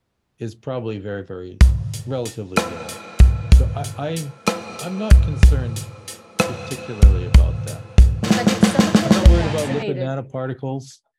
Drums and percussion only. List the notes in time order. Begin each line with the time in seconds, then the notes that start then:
1.61 kick, closed hi-hat
1.94 closed hi-hat
2.25 closed hi-hat
2.56 cross-stick, closed hi-hat
2.89 closed hi-hat
3.19 kick, closed hi-hat
3.52 kick, closed hi-hat
3.84 closed hi-hat
4.16 closed hi-hat
4.47 cross-stick, closed hi-hat
4.79 closed hi-hat
5.10 kick, closed hi-hat
5.43 kick, closed hi-hat
5.76 closed hi-hat
6.08 closed hi-hat
6.39 cross-stick, closed hi-hat
6.71 closed hi-hat
7.02 kick, closed hi-hat
7.34 kick, closed hi-hat
7.67 closed hi-hat
7.98 kick, closed hi-hat
8.30 snare
8.47 snare
8.63 snare
8.79 snare
8.95 snare
9.11 snare
9.25 kick, crash
9.58 closed hi-hat